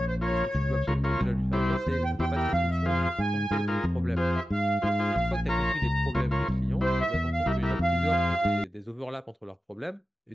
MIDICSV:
0, 0, Header, 1, 4, 480
1, 0, Start_track
1, 0, Key_signature, -4, "minor"
1, 0, Tempo, 329308
1, 1762, Time_signature, 4, 2, 24, 8
1, 12594, End_track
2, 0, Start_track
2, 0, Title_t, "Accordion"
2, 0, Program_c, 0, 21
2, 109, Note_on_c, 0, 72, 73
2, 211, Note_off_c, 0, 72, 0
2, 360, Note_on_c, 0, 73, 74
2, 1243, Note_off_c, 0, 73, 0
2, 2494, Note_on_c, 0, 72, 68
2, 2733, Note_off_c, 0, 72, 0
2, 2755, Note_on_c, 0, 72, 83
2, 2964, Note_off_c, 0, 72, 0
2, 2976, Note_on_c, 0, 79, 79
2, 3081, Note_off_c, 0, 79, 0
2, 3225, Note_on_c, 0, 79, 85
2, 3432, Note_off_c, 0, 79, 0
2, 3454, Note_on_c, 0, 79, 84
2, 3673, Note_off_c, 0, 79, 0
2, 3688, Note_on_c, 0, 77, 99
2, 3933, Note_off_c, 0, 77, 0
2, 3944, Note_on_c, 0, 76, 84
2, 4158, Note_off_c, 0, 76, 0
2, 4185, Note_on_c, 0, 77, 87
2, 4405, Note_off_c, 0, 77, 0
2, 4426, Note_on_c, 0, 77, 92
2, 4658, Note_on_c, 0, 80, 93
2, 4662, Note_off_c, 0, 77, 0
2, 5321, Note_off_c, 0, 80, 0
2, 6111, Note_on_c, 0, 72, 69
2, 6343, Note_off_c, 0, 72, 0
2, 6354, Note_on_c, 0, 76, 79
2, 6455, Note_off_c, 0, 76, 0
2, 6591, Note_on_c, 0, 77, 92
2, 7032, Note_off_c, 0, 77, 0
2, 7054, Note_on_c, 0, 77, 88
2, 7494, Note_off_c, 0, 77, 0
2, 7521, Note_on_c, 0, 77, 93
2, 7744, Note_off_c, 0, 77, 0
2, 7763, Note_on_c, 0, 80, 81
2, 7871, Note_off_c, 0, 80, 0
2, 7999, Note_on_c, 0, 82, 93
2, 8901, Note_off_c, 0, 82, 0
2, 9962, Note_on_c, 0, 72, 81
2, 10187, Note_off_c, 0, 72, 0
2, 10214, Note_on_c, 0, 76, 93
2, 10635, Note_off_c, 0, 76, 0
2, 10676, Note_on_c, 0, 77, 83
2, 10882, Note_off_c, 0, 77, 0
2, 10931, Note_on_c, 0, 76, 87
2, 11027, Note_off_c, 0, 76, 0
2, 11139, Note_on_c, 0, 76, 83
2, 11242, Note_off_c, 0, 76, 0
2, 11400, Note_on_c, 0, 77, 99
2, 12594, Note_off_c, 0, 77, 0
2, 12594, End_track
3, 0, Start_track
3, 0, Title_t, "Transistor combo organ"
3, 0, Program_c, 1, 18
3, 311, Note_on_c, 1, 65, 66
3, 320, Note_on_c, 1, 70, 59
3, 325, Note_on_c, 1, 73, 71
3, 652, Note_off_c, 1, 65, 0
3, 657, Note_off_c, 1, 70, 0
3, 659, Note_off_c, 1, 73, 0
3, 1272, Note_on_c, 1, 65, 77
3, 1278, Note_on_c, 1, 70, 74
3, 1289, Note_on_c, 1, 73, 90
3, 1361, Note_off_c, 1, 65, 0
3, 1364, Note_off_c, 1, 70, 0
3, 1370, Note_off_c, 1, 73, 0
3, 1512, Note_on_c, 1, 65, 71
3, 1517, Note_on_c, 1, 70, 68
3, 1525, Note_on_c, 1, 73, 77
3, 1758, Note_off_c, 1, 65, 0
3, 1760, Note_off_c, 1, 70, 0
3, 1764, Note_off_c, 1, 73, 0
3, 2228, Note_on_c, 1, 64, 76
3, 2231, Note_on_c, 1, 67, 74
3, 2235, Note_on_c, 1, 72, 91
3, 2572, Note_off_c, 1, 64, 0
3, 2573, Note_off_c, 1, 67, 0
3, 2575, Note_off_c, 1, 72, 0
3, 3201, Note_on_c, 1, 64, 63
3, 3204, Note_on_c, 1, 67, 62
3, 3209, Note_on_c, 1, 72, 73
3, 3287, Note_off_c, 1, 64, 0
3, 3288, Note_off_c, 1, 67, 0
3, 3290, Note_off_c, 1, 72, 0
3, 3438, Note_on_c, 1, 64, 62
3, 3445, Note_on_c, 1, 70, 67
3, 3446, Note_on_c, 1, 67, 49
3, 3681, Note_off_c, 1, 64, 0
3, 3685, Note_off_c, 1, 67, 0
3, 3685, Note_off_c, 1, 70, 0
3, 4163, Note_on_c, 1, 65, 67
3, 4165, Note_on_c, 1, 68, 56
3, 4166, Note_on_c, 1, 72, 75
3, 4499, Note_off_c, 1, 65, 0
3, 4500, Note_off_c, 1, 68, 0
3, 4501, Note_off_c, 1, 72, 0
3, 5121, Note_on_c, 1, 65, 69
3, 5127, Note_on_c, 1, 68, 62
3, 5129, Note_on_c, 1, 70, 76
3, 5206, Note_off_c, 1, 65, 0
3, 5209, Note_off_c, 1, 68, 0
3, 5210, Note_off_c, 1, 70, 0
3, 5359, Note_on_c, 1, 65, 73
3, 5364, Note_on_c, 1, 68, 63
3, 5368, Note_on_c, 1, 70, 81
3, 5613, Note_off_c, 1, 65, 0
3, 5615, Note_off_c, 1, 68, 0
3, 5618, Note_off_c, 1, 70, 0
3, 6071, Note_on_c, 1, 65, 71
3, 6083, Note_on_c, 1, 68, 60
3, 6087, Note_on_c, 1, 72, 72
3, 6413, Note_off_c, 1, 65, 0
3, 6419, Note_off_c, 1, 68, 0
3, 6421, Note_off_c, 1, 72, 0
3, 7025, Note_on_c, 1, 65, 68
3, 7035, Note_on_c, 1, 68, 62
3, 7035, Note_on_c, 1, 72, 79
3, 7117, Note_off_c, 1, 65, 0
3, 7122, Note_off_c, 1, 68, 0
3, 7122, Note_off_c, 1, 72, 0
3, 7276, Note_on_c, 1, 65, 60
3, 7281, Note_on_c, 1, 68, 51
3, 7289, Note_on_c, 1, 72, 64
3, 7518, Note_off_c, 1, 65, 0
3, 7521, Note_off_c, 1, 68, 0
3, 7525, Note_off_c, 1, 72, 0
3, 7997, Note_on_c, 1, 65, 65
3, 8002, Note_on_c, 1, 70, 62
3, 8013, Note_on_c, 1, 73, 78
3, 8335, Note_off_c, 1, 65, 0
3, 8337, Note_off_c, 1, 70, 0
3, 8343, Note_off_c, 1, 73, 0
3, 8959, Note_on_c, 1, 65, 86
3, 8964, Note_on_c, 1, 70, 75
3, 8965, Note_on_c, 1, 73, 91
3, 9044, Note_off_c, 1, 65, 0
3, 9046, Note_off_c, 1, 70, 0
3, 9047, Note_off_c, 1, 73, 0
3, 9197, Note_on_c, 1, 65, 71
3, 9208, Note_on_c, 1, 70, 67
3, 9208, Note_on_c, 1, 73, 71
3, 9438, Note_off_c, 1, 65, 0
3, 9444, Note_off_c, 1, 70, 0
3, 9444, Note_off_c, 1, 73, 0
3, 9925, Note_on_c, 1, 67, 61
3, 9926, Note_on_c, 1, 64, 68
3, 9933, Note_on_c, 1, 72, 72
3, 10258, Note_off_c, 1, 64, 0
3, 10258, Note_off_c, 1, 67, 0
3, 10262, Note_off_c, 1, 72, 0
3, 10873, Note_on_c, 1, 64, 69
3, 10889, Note_on_c, 1, 67, 61
3, 10889, Note_on_c, 1, 70, 80
3, 10960, Note_off_c, 1, 64, 0
3, 10968, Note_off_c, 1, 67, 0
3, 10968, Note_off_c, 1, 70, 0
3, 11113, Note_on_c, 1, 64, 55
3, 11118, Note_on_c, 1, 67, 54
3, 11124, Note_on_c, 1, 70, 63
3, 11356, Note_off_c, 1, 64, 0
3, 11359, Note_off_c, 1, 67, 0
3, 11361, Note_off_c, 1, 70, 0
3, 11830, Note_on_c, 1, 65, 70
3, 11843, Note_on_c, 1, 68, 64
3, 11843, Note_on_c, 1, 72, 70
3, 12170, Note_off_c, 1, 65, 0
3, 12177, Note_off_c, 1, 68, 0
3, 12177, Note_off_c, 1, 72, 0
3, 12594, End_track
4, 0, Start_track
4, 0, Title_t, "Fingered electric bass"
4, 0, Program_c, 2, 33
4, 0, Note_on_c, 2, 34, 94
4, 607, Note_off_c, 2, 34, 0
4, 793, Note_on_c, 2, 37, 88
4, 1181, Note_off_c, 2, 37, 0
4, 1275, Note_on_c, 2, 37, 87
4, 1662, Note_off_c, 2, 37, 0
4, 1760, Note_on_c, 2, 36, 97
4, 2530, Note_off_c, 2, 36, 0
4, 2717, Note_on_c, 2, 40, 87
4, 3104, Note_off_c, 2, 40, 0
4, 3191, Note_on_c, 2, 40, 85
4, 3580, Note_off_c, 2, 40, 0
4, 3682, Note_on_c, 2, 41, 92
4, 4451, Note_off_c, 2, 41, 0
4, 4641, Note_on_c, 2, 44, 87
4, 5026, Note_off_c, 2, 44, 0
4, 5111, Note_on_c, 2, 44, 78
4, 5500, Note_off_c, 2, 44, 0
4, 5592, Note_on_c, 2, 41, 91
4, 6364, Note_off_c, 2, 41, 0
4, 6565, Note_on_c, 2, 44, 80
4, 6948, Note_off_c, 2, 44, 0
4, 7045, Note_on_c, 2, 44, 85
4, 7428, Note_off_c, 2, 44, 0
4, 7517, Note_on_c, 2, 34, 91
4, 8286, Note_off_c, 2, 34, 0
4, 8482, Note_on_c, 2, 37, 85
4, 8865, Note_off_c, 2, 37, 0
4, 8959, Note_on_c, 2, 37, 85
4, 9343, Note_off_c, 2, 37, 0
4, 9449, Note_on_c, 2, 36, 95
4, 10213, Note_off_c, 2, 36, 0
4, 10404, Note_on_c, 2, 40, 85
4, 10786, Note_off_c, 2, 40, 0
4, 10874, Note_on_c, 2, 36, 85
4, 11260, Note_off_c, 2, 36, 0
4, 11355, Note_on_c, 2, 41, 90
4, 12124, Note_off_c, 2, 41, 0
4, 12315, Note_on_c, 2, 44, 85
4, 12594, Note_off_c, 2, 44, 0
4, 12594, End_track
0, 0, End_of_file